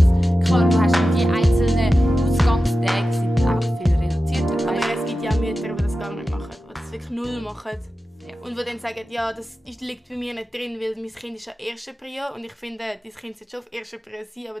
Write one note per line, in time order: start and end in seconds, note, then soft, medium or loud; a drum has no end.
0.00 1.31 F2 medium
0.00 3.81 D#4 medium
0.00 3.81 A#4 medium
0.00 11.55 F5 medium
0.23 closed hi-hat soft
0.45 1.85 D#3 medium
0.45 1.86 F3 medium
0.45 1.86 A#3 medium
0.45 1.86 C4 medium
0.45 1.87 F4 loud
0.45 closed hi-hat loud
0.71 closed hi-hat medium
0.94 clap loud
0.94 closed hi-hat medium
1.19 closed hi-hat soft
1.43 2.64 F1 medium
1.43 kick medium
1.43 closed hi-hat medium
1.68 closed hi-hat medium
1.91 2.34 D#3 medium
1.91 2.34 F3 medium
1.91 2.34 A#3 medium
1.91 2.35 C4 medium
1.91 2.35 F4 medium
1.91 kick loud
1.91 closed hi-hat medium
2.17 closed hi-hat soft
2.39 2.55 D#3 medium
2.39 2.55 F3 medium
2.39 2.56 A#3 medium
2.39 2.56 C4 medium
2.39 2.56 F4 medium
2.39 kick loud
2.39 clap medium
2.39 closed hi-hat loud
2.65 3.73 A#2 loud
2.65 closed hi-hat medium
2.89 clap loud
2.89 closed hi-hat medium
3.13 closed hi-hat soft
3.36 3.52 D#3 medium
3.36 3.52 F3 medium
3.36 3.52 A#3 medium
3.36 3.53 C4 medium
3.36 3.53 A4 loud
3.36 kick medium
3.36 closed hi-hat medium
3.61 closed hi-hat medium
3.85 4.46 D#2 loud
3.85 7.69 D4 medium
3.85 7.69 G4 medium
3.85 kick loud
3.85 closed hi-hat medium
4.10 closed hi-hat soft
4.32 5.72 D#3 medium
4.32 5.73 G3 medium
4.32 5.73 A#3 medium
4.32 5.73 D4 medium
4.32 5.74 F4 medium
4.32 closed hi-hat medium
4.59 closed hi-hat medium
4.82 clap loud
4.82 closed hi-hat medium
5.07 closed hi-hat soft
5.31 kick medium
5.31 closed hi-hat loud
5.56 closed hi-hat medium
5.78 6.21 D#3 medium
5.78 6.21 G3 medium
5.78 6.21 A#3 medium
5.78 6.22 D4 medium
5.78 6.22 F4 medium
5.78 kick loud
5.78 closed hi-hat medium
6.04 closed hi-hat soft
6.26 6.42 D#3 medium
6.26 6.42 G3 medium
6.26 6.43 A#3 medium
6.26 6.43 D4 medium
6.26 6.43 F4 medium
6.26 kick loud
6.26 closed hi-hat loud
6.52 muted fingered electric bass stroke soft
6.52 closed hi-hat medium
6.76 7.09 D#2 medium
6.76 clap loud
6.76 closed hi-hat medium
7.01 closed hi-hat soft
7.23 7.57 A#1 loud
7.23 7.39 D#3 medium
7.23 7.39 G3 medium
7.23 7.39 A#3 medium
7.23 7.40 D4 medium
7.23 7.40 A#4 loud
7.23 closed hi-hat loud
7.49 closed hi-hat medium
7.72 9.05 F2 medium
7.72 11.56 D#4 medium
7.72 11.56 A#4 medium
7.72 kick loud
7.72 closed hi-hat medium
7.98 closed hi-hat soft
8.19 9.59 D#3 medium
8.19 9.60 F3 medium
8.19 9.60 A#3 medium
8.19 9.61 C4 medium
8.19 9.61 F4 medium
8.19 closed hi-hat loud
8.45 closed hi-hat medium
8.69 clap loud
8.69 closed hi-hat medium
8.94 closed hi-hat soft
9.18 10.39 F1 medium
9.18 kick medium
9.18 closed hi-hat medium
9.42 closed hi-hat medium
9.65 10.08 D#3 medium
9.65 10.08 F3 medium
9.65 10.09 A#3 medium
9.65 10.09 C4 medium
9.65 10.09 F4 medium
9.65 kick loud
9.65 closed hi-hat medium
9.91 closed hi-hat soft
10.13 10.29 D#3 medium
10.13 10.30 F3 medium
10.13 10.30 A#3 medium
10.13 10.30 C4 medium
10.13 10.30 F4 medium
10.13 kick loud
10.13 clap medium
10.13 closed hi-hat medium
10.39 10.55 C2 medium
10.39 closed hi-hat medium
10.63 11.47 C2 medium
10.63 clap loud
10.63 closed hi-hat medium
10.88 closed hi-hat soft
11.10 11.26 D#3 medium
11.10 11.26 F3 medium
11.10 11.26 A#3 medium
11.10 11.27 C4 medium
11.10 11.27 A4 loud
11.10 kick medium
11.10 closed hi-hat loud
11.36 closed hi-hat medium